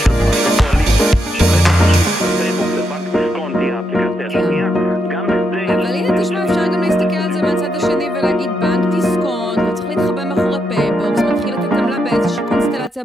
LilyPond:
<<
  \new Staff \with { instrumentName = "Analog synth pad" } { \time 4/4 \key ees \minor \tempo 4 = 112 <bes aes' d''>1 | <ges f' ees''>1~ | <ges f' ees''>1~ | <ges f' ees''>1~ |
<ges f' ees''>1 | <bes aes' d''>1 | }
  \new Staff \with { instrumentName = "Grand piano" } { \time 4/4 \key ees \minor <aes bes d' f' bes'>8. <aes bes d' f' d''>16 r8. <aes bes d' f' bes'>16 r8 <aes bes d' f' bes'>16 r8 <aes bes d' f' bes'>16 r8 | <ges bes ees' f' bes'>8. <ges bes ees' f' ees''>16 r8. <ges bes ees' f' bes'>16 r8 <ges bes ees' f' bes'>16 r8 <ges bes ees' f' bes'>16 r8 | <ges bes ees' f' bes'>8. <ges bes ees' f' ees''>16 r8. <ges bes ees' f' bes'>16 r8 <ges bes ees' f' bes'>16 r8 <ges bes ees' f' bes'>16 r8 | <ges bes ees' f' bes'>8. <ges bes ees' f' ees''>16 r8. <ges bes ees' f' bes'>16 r8 <ges bes ees' f' bes'>16 r8 <ges bes ees' f' bes'>16 r8 |
<ges bes ees' f' bes'>8. <ges bes ees' f' ees''>16 r8. <ges bes ees' f' bes'>16 r8 <ges bes ees' f' bes'>16 r8 <ges bes ees' f' bes'>16 r8 | <aes bes d' f' bes'>8. <aes bes d' f' d''>16 r8. <aes bes d' f' bes'>16 r8 <aes bes d' f' bes'>16 r8 <aes bes d' f' bes'>16 r8 | }
  \new Staff \with { instrumentName = "Synth arpeggio sound" } { \clef bass \time 4/4 \key ees \minor d16 f16 aes16 bes16 d'16 d16 f16 aes16 bes16 d'16 bes16 d16 d16 f'16 d16 aes16 | r1 | r1 | r1 |
r1 | d16 f16 aes16 bes16 d'16 aes16 f16 aes16 bes16 d'16 d16 f16 bes16 bes16 d'16 d16 | }
  \new Staff \with { instrumentName = "Fingered electric bass" } { \clef bass \time 4/4 \key ees \minor bes,,16 aes,,16 r8. f,,16 aes,,16 r8. f,4 r8 | r1 | r1 | r1 |
r1 | r1 | }
  \new DrumStaff \with { instrumentName = "Drums" } \drummode { \time 4/4 bd8 hho8 <hc bd>16 bd16 hho8 bd8 hho8 hc8 hho8 | r4 r4 r4 r4 | r4 r4 r4 r4 | r4 r4 r4 r4 |
r4 r4 r4 r4 | r4 r4 r4 r4 | }
>>